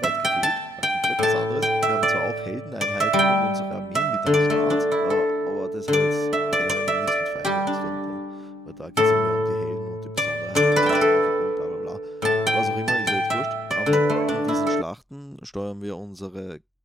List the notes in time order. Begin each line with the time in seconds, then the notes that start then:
Already playing: A2 B3 E4 A4 D5
0.03 E5
0.25 G5
0.43 A5
0.83 G5
1.04 G5
1.19 A2
1.23 A5
1.62 G5
1.82 E5
2.03 D5
2.81 D5
3.00 E5
3.13 G3
3.19 G5
3.95 E5
4.26 D3
4.34 D5
4.50 A3
4.70 D4
4.91 E4
5.10 A4
5.88 D3
5.93 D5
6.33 E5
6.53 D5
6.69 D5
6.88 E5
7.07 D5
7.45 G3 G4
7.67 D4
8.97 A2 A4
10.17 D5
10.55 D3 D5
10.72 D6
10.76 B4 B5
10.83 G5 A5
10.89 D5 E5
10.95 B4
11.01 A4
12.22 A2 A5
12.47 G5
12.88 A5
13.07 G5
13.30 E5
13.71 D5
13.86 D3
13.93 B4
14.10 A3
14.28 D4 D5
14.48 E4
14.67 A4